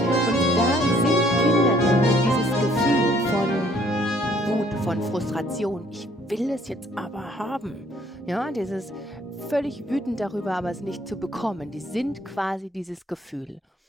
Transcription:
Already playing: A#1 C#4
0.07 C4 C#4 F4 C5 C6, snare
0.31 F2 C#4 C#5 C#6, concert bass drum, snare
0.56 C4 C#4 F4 C5 C6, snare
0.68 snare
0.80 A#1 C#4 C#5 C#6, concert bass drum, snare
1.05 C#4 G4 C#5 C#6, snare
1.17 snare
1.29 A#1 F4, concert bass drum, snare
1.55 C#4 G4
1.78 C2 G#3 G#4 G#5, concert bass drum, crash
2.01 A#3 C4 D#4 G#4 A#4 A#5, snare
2.26 C2 C4 D#4 C5 C6, concert bass drum, snare
2.51 G#3 C4 D#4 G#4 G#5, snare
2.64 snare
2.75 C#2 A#3 F4 A#4 A#5, concert bass drum, snare
3.00 A#3 C#4 F4, snare
3.13 snare
3.24 D#2 F3 C#4 F4 F5, concert bass drum, snare
3.48 G3 A#3 C#4 D#4 G4 G5
3.73 G#2 G#3 C4 G#4 G#5, concert bass drum, crash
3.98 G#3 C4 D#4, snare
4.23 D#2 C4, concert bass drum, snare
4.47 G#3 C4 C#4 D#4, snare
4.59 snare
4.71 G#2 D#4, concert bass drum, snare
4.96 G#3 C4 C#4 D#4
5.19 D#2 D#4, concert bass drum, snare
5.44 G#3 C4 D#4
5.69 G#2 G#3, concert bass drum
5.93 A#3 C4 D#4 G#4 D#5, snare
6.18 D#2 C4, concert bass drum
6.41 A#3 C4 D#4 G#4 D#5, snare
6.66 G#2 C4, concert bass drum
6.91 C4 D#4 G#4 D#5, snare
7.15 D#2, concert bass drum
7.40 G#3 C4 D#4 G#4 D#5, snare
7.65 D#2 C#4, concert bass drum
7.89 C4 C#4 D#4 G4 D#5, snare
8.14 A#1, concert bass drum
8.38 A#3 C#4 D#4 G4 D#5, snare
8.63 D#2, concert bass drum
8.88 C#4 D#4 G4 D#5, snare
9.12 A#1, concert bass drum
9.37 C#4 D#4 G4 D#5, snare
9.62 G#1 G#3, concert bass drum
9.86 A#3 C4 D#4 G#4 D#5, snare
10.11 D#2 C4, concert bass drum
10.36 G#3 C4 D#4 G#4 D#5, snare
10.60 C#2 A#3, concert bass drum
10.85 A#3 C#4 F4 A#4, snare
11.09 C#2, concert bass drum
11.34 F3 A#3 C#4 F4 A#4, snare
11.58 D#2 G3, concert bass drum
11.83 A#3 D#4 A#4, snare
12.07 A#1, concert bass drum
12.32 A#3 D#4 A#4, snare

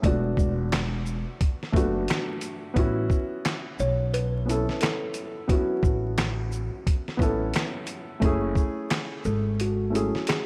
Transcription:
0.02 E1 A3 B3 D4 D5, kick, closed hi-hat
0.07 F#4
0.37 E1, kick, shaker
0.72 snare, clap, closed hi-hat
1.06 shaker
1.41 kick, closed hi-hat
1.63 snare
1.72 F#1 A3 B3 D4, kick
1.76 F#4, closed hi-hat, shaker
2.08 snare, clap, closed hi-hat
2.41 closed hi-hat, shaker
2.74 A1 B3 C#4 E4, kick, closed hi-hat
2.79 F#4
3.10 kick, shaker
3.45 snare, clap, closed hi-hat
3.79 B1 C#5, shaker
4.14 B4, closed hi-hat
4.45 B3 C#4 E4
4.50 A4, closed hi-hat, shaker
4.69 snare
4.81 A4, snare, clap, closed hi-hat
5.14 closed hi-hat, shaker
5.47 B3 C#4 E4 F#4, kick, closed hi-hat
5.52 F#4
5.83 A1, kick, shaker
6.18 snare, clap, closed hi-hat
6.52 shaker
6.87 kick, closed hi-hat
7.08 snare
7.17 A1 B3 C#4 E4, kick
7.22 A4, closed hi-hat, shaker
7.54 snare, clap, closed hi-hat
7.87 closed hi-hat, shaker
8.20 F#1 A3 C#4 E4, kick, closed hi-hat
8.25 G#4
8.55 kick, shaker
8.90 snare, clap, closed hi-hat
9.25 G#1 A4, shaker
9.60 F#4, closed hi-hat
9.90 A3 C#4 E4
9.95 G#4, closed hi-hat, shaker
10.15 snare
10.27 G#4, snare, clap, closed hi-hat

